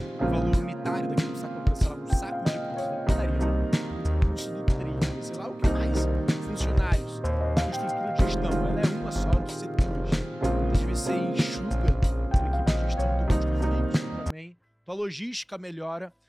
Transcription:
Already playing: D#3 G3 G#3 C4 F4
0.19 A#1 C#3 G#3 A#3 C4 F4
0.53 kick, closed hi-hat
0.83 C#3 G#3 A#3 C4 F4, closed hi-hat
1.17 snare, closed hi-hat
1.67 kick
1.81 kick, closed hi-hat
2.10 G5, kick
2.32 F5
2.45 D#5, snare, closed hi-hat
2.76 C#5, closed hi-hat
3.06 C2 D#3 G3 A#3 C4 D#4, kick, closed hi-hat
3.39 D#3 G3 A#3 C4 D#4, shaker
3.73 snare, closed hi-hat
3.90 D#2
4.05 D#2, shaker
4.22 kick
4.38 closed hi-hat
4.68 C2, kick, snare, shaker
5.02 snare, closed hi-hat
5.34 shaker
5.62 C2 D#3 G3 A#3 C4 D#4, kick, closed hi-hat
5.93 D#3 G3 A#3 C4 D#4, snare, shaker
6.28 snare, closed hi-hat
6.46 C2
6.60 C2, shaker
6.77 kick
6.92 kick, closed hi-hat
7.24 D#2 C5, shaker
7.41 D#5
7.57 F5, snare, closed hi-hat
7.73 G5
7.87 G5, shaker
8.18 F1 D#3 G3 G#3 C4 F4, kick, closed hi-hat
8.48 D#3 G3 G#3 C4 F4, closed hi-hat, shaker
8.83 snare, closed hi-hat
9.01 G1
9.15 G1, shaker
9.33 kick
9.49 closed hi-hat
9.79 F1, kick, snare, shaker
10.12 snare, closed hi-hat
10.41 A#1 C#3 G#3 A#3 C4 F4, closed hi-hat, shaker
10.75 kick, closed hi-hat
11.04 C#3 G#3 A#3 C4 F4, closed hi-hat, shaker
11.39 snare, closed hi-hat
11.56 A#1
11.71 A#1, shaker
11.88 kick
12.03 kick, closed hi-hat
12.31 C2 G5, kick
12.36 shaker
12.53 F5
12.66 A#1 D#5, snare, closed hi-hat
12.97 B1 C#5, shaker
13.28 C2 D#3 G3 A#3 C4 D#4, kick, closed hi-hat
13.60 D#3 G3 A#3 C4 D#4, shaker
13.94 snare, closed hi-hat
14.11 D#2
14.26 D#2, shaker

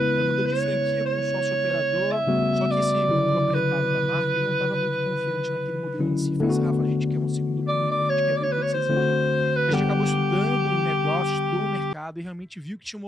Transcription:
Already playing: C#3 G#3 B3 E4 B4
0.46 C#5
1.06 C#5
2.12 E5
2.27 C#3 G3 A3 B3 F#4
2.71 D5
3.08 C#3 D3 F#3 E4
3.54 B4
5.99 D3 F#3 C#4 E4
6.40 D3 A3 B3 E4
6.49 F#4
7.67 D5
7.91 D5
8.09 C#5
8.36 D5
8.43 C#5
8.52 B4
8.62 C#5
8.74 C5
8.89 D3 A3 C4 F4
8.97 F#4
9.56 B4
9.70 D3 G3 B3 G4 F#5

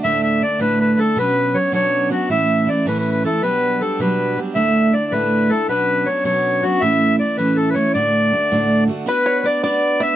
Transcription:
0.03 D2 A2 D3 A3 D4 E4 E5
0.23 E5
0.41 D3 A3 D4 E4 D5
0.59 D2 A2 D3 A3 D4 E4 B4
0.81 B4
0.97 D3 A3 D4 E4 A4
1.16 B2 F#3 B3 C#4 D4 B4
1.54 F#3 B3 C#4 D4 C#5
1.72 B2 F#3 B3 C#4 D4 C#5
2.10 F#3 B3 C#4 D4 F#4
2.29 A2 E3 A3 C#4 E4 E5
2.67 E3 A3 C#4 E4 D5
2.86 A2 E3 A3 C#4 E4 B4
2.99 B4
3.12 B4
3.23 E3 A3 C#4 E4 A4
3.43 B2 F#3 G3 B3 D4 B4
3.80 F#3 G3 B3 D4 A4
3.99 B2 F#3 G3 B3 D4 B4
4.37 F#3 G3 B3 D4
4.55 D2 A2 D3 A3 D4 E4 E5
4.92 D3 D4 E4 D5
5.11 D2 A2 D3 A3 D4 E4 B4
5.48 D3 A3 D4 E4 A4
5.68 B2 F#3 B3 C#4 D4 B4
6.06 F#3 B3 C#4 D4 C#5
6.24 B2 F#3 B3 C#4 D4 C#5
6.63 F#3 B3 C#4 D4 F#4
6.80 A2 E3 A3 C#4 E4 E5
7.19 E3 A3 C#4 E4 D5
7.37 A2 E3 A3 C#4 E4 B4
7.56 A4
7.70 B4
7.74 E3 A3 C#4 E4 C#5
7.94 D2 A2 D3 A3 D4 F#4 D5
8.31 D3 A3 D4 F#4
8.51 D2 A2 D3 A3 D4 F#4
8.87 D3 A3 D4 F#4
9.06 B3 D4 F#4 B4
9.26 C#5
9.44 B3 D4 F#4 B4 D5
9.63 B3 D4 F#4 B4 D5
10.00 B3 D4 F#4 B4 E5

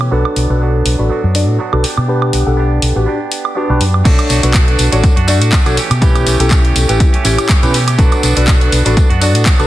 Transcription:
Already playing: E3 A3 C#4 G4
0.01 high woodblock
0.11 B1 F#3 B3 D4 F#4 A4 B4, tambourine
0.25 tambourine, high woodblock
0.36 B1, open hi-hat
0.49 B1 D4 F#4 A4 B4, tambourine
0.60 F#3 B3 D4 F#4, tambourine
0.86 B1, open hi-hat, tambourine
0.99 A1 D4 F#4 A4 B4
1.09 F#3 B3 D4 F#4, muted fingered electric bass stroke, tambourine
1.24 F#2
1.34 D4 F#4 A4 D5, open hi-hat, tambourine
1.48 A2
1.59 F#3 B3 D4 F#4, tambourine
1.73 B1 D4 F#4 A4 B4, high woodblock
1.83 B3 D4 G4, muted fingered electric bass stroke, open hi-hat, tambourine
1.97 B2, high woodblock
2.08 D4 G4 B4 F#5, tambourine
2.22 high woodblock
2.33 B1, open hi-hat, tambourine
2.46 B1 D4 G4 A4 F#5, tambourine
2.57 B3 D4 G4, tambourine
2.71 tambourine
2.82 B1, open hi-hat, tambourine
2.95 A1 D4 F#4 G4 B4, tambourine
3.06 B3 D4 G4, tambourine
3.31 open hi-hat, tambourine
3.45 high woodblock
3.55 B3 D4 F#4 G4 B4, tambourine
3.69 B1 D4 F#4 G4 B4, tambourine
3.81 F#2, open hi-hat, tambourine
3.94 high woodblock
4.05 B1 A3 D4 F#4 A4 C#5, kick, closed hi-hat, crash, tambourine
4.19 closed hi-hat, tambourine, high woodblock
4.29 B1 A3 D4 F#4, open hi-hat, tambourine
4.43 B1 D4 F#4 A4 B4, closed hi-hat, tambourine
4.54 A3 D4 F#4, kick, clap, closed hi-hat, tambourine
4.67 D4 F#4, closed hi-hat
4.79 B1, open hi-hat, tambourine
4.92 A1 D4 F#4 A4 C#5, closed hi-hat, tambourine
5.04 kick, closed hi-hat, tambourine
5.16 F#2 D4 F#4, closed hi-hat
5.27 A3 D4 F#4 A4 D5, open hi-hat, tambourine
5.41 A2 D4 F#4, closed hi-hat, tambourine
5.52 A3 D4 F#4, kick, clap, closed hi-hat, tambourine
5.66 B1 D4 F#4 A4 C#5, closed hi-hat, tambourine, high woodblock
5.76 E3 A3 C#4 G4, muted fingered electric bass stroke, open hi-hat, tambourine
5.90 B2 A3 C#4 G4, closed hi-hat, tambourine, high woodblock
6.01 E3 A3 C#4 E4 G4 B4, kick, closed hi-hat, tambourine
6.15 closed hi-hat, tambourine, high woodblock
6.25 B1 E3 A3 C#4 G4, open hi-hat, tambourine
6.39 B1 C#4 E4 G4 A4, closed hi-hat, tambourine
6.51 E3 A3 C#4, kick, clap, closed hi-hat, tambourine
6.64 A3 C#4 G4, closed hi-hat
6.75 B1, open hi-hat, tambourine
6.88 A1 A3 C#4 E4 G4 B4, closed hi-hat, tambourine
7.00 kick, closed hi-hat, tambourine
7.13 A3 C#4 G4, muted fingered electric bass stroke, closed hi-hat
7.24 A1 E3 A3 C#4 E4 G4 C#5, open hi-hat, tambourine
7.37 A3 C#4 G4, closed hi-hat, tambourine, high woodblock
7.49 E3 A3 C#4 G4, kick, clap, closed hi-hat, tambourine
7.62 B2 C#4 E4 G4 B4, closed hi-hat, tambourine
7.73 E3 A3 C#4 G4, open hi-hat, tambourine
7.87 A3 C#4 G4, closed hi-hat, tambourine, high woodblock
7.98 B1 F#3 B3 D4 F#4 A4 B4, kick, closed hi-hat, tambourine
8.12 closed hi-hat, tambourine, high woodblock
8.22 B1 F#3 B3 D4 F#4, open hi-hat, tambourine
8.36 B1 B3 D4 F#4 A4 B4, closed hi-hat, tambourine
8.47 F#3 D4 F#4, kick, clap, closed hi-hat, tambourine
8.60 B3 D4 F#4, closed hi-hat
8.72 B1, open hi-hat, tambourine
8.85 A1 B3 D4 F#4 A4 B4, closed hi-hat, tambourine
8.97 kick, closed hi-hat, tambourine
9.10 F#2 B3 D4 F#4, closed hi-hat
9.21 F#3 B3 D4 F#4 A4 D5, open hi-hat, tambourine
9.34 A2 B3 D4 F#4, closed hi-hat, tambourine
9.46 F#3 B3 D4 F#4, kick, clap, closed hi-hat, tambourine
9.59 B1 D4 F#4 A4 B4, closed hi-hat, tambourine, high woodblock

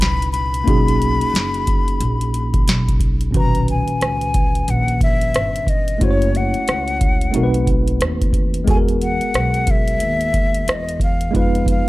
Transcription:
Already playing: A#2 C#4 D#4 F#4 B4
0.00 C2 B5, snare, closed hi-hat
0.22 closed hi-hat
0.32 B5, closed hi-hat
0.54 closed hi-hat
0.64 B1 A#3 C#4 D#4, kick, closed hi-hat
0.68 F#4 G#4
0.88 closed hi-hat
1.02 closed hi-hat
1.21 muted upright bass stroke, closed hi-hat
1.34 F#1, snare, closed hi-hat
1.54 closed hi-hat
1.67 kick, closed hi-hat
1.88 closed hi-hat
2.00 A#1, closed hi-hat
2.21 closed hi-hat
2.34 closed hi-hat
2.54 kick, closed hi-hat
2.67 B1, snare, closed hi-hat
2.88 kick, closed hi-hat
3.00 kick, closed hi-hat
3.21 closed hi-hat
3.31 B1 A#2 D#3 C#4, kick, closed hi-hat
3.35 F#4 B4 A#5
3.55 closed hi-hat
3.68 G#5, closed hi-hat
3.88 muted upright bass stroke, closed hi-hat
4.01 C#2, cross-stick, closed hi-hat
4.21 closed hi-hat
4.34 kick, closed hi-hat
4.55 closed hi-hat
4.68 A#1 F#5, closed hi-hat
4.88 closed hi-hat
5.01 E5, kick, closed hi-hat
5.21 closed hi-hat
5.34 G1, cross-stick, closed hi-hat
5.56 closed hi-hat
5.67 D#5, kick, closed hi-hat
5.88 closed hi-hat
5.98 F#1 A3 C#4 E4, kick, closed hi-hat
6.02 F#4 C5 C#5
6.11 C#5
6.22 closed hi-hat
6.35 F#5, closed hi-hat
6.54 muted upright bass stroke, closed hi-hat
6.68 C#2, cross-stick, closed hi-hat
6.88 closed hi-hat
7.01 kick, closed hi-hat
7.21 closed hi-hat
7.31 B1 A3 C4 D#4, closed hi-hat
7.36 F#4 A#4
7.43 B4
7.54 closed hi-hat
7.67 kick, closed hi-hat
7.88 closed hi-hat
8.01 D#2, cross-stick, closed hi-hat
8.22 kick, closed hi-hat
8.33 kick, closed hi-hat
8.54 closed hi-hat
8.64 E2 G#3 B3 G#4, kick, closed hi-hat
8.69 F#4 A4 G#5
8.76 A#4
8.89 closed hi-hat
9.02 F#5, closed hi-hat
9.21 muted upright bass stroke, closed hi-hat
9.34 B1, cross-stick, closed hi-hat
9.54 closed hi-hat
9.67 E5, kick, closed hi-hat
9.88 closed hi-hat
10.00 D#2, closed hi-hat
10.21 closed hi-hat
10.34 kick, closed hi-hat
10.54 closed hi-hat
10.68 E2 D#5, cross-stick, closed hi-hat
10.89 closed hi-hat
11.00 F5, kick, closed hi-hat
11.21 closed hi-hat
11.31 G#3 B3 D#4, kick
11.35 F2 F4 B4 F5, closed hi-hat
11.55 closed hi-hat
11.66 kick, closed hi-hat
11.70 F5

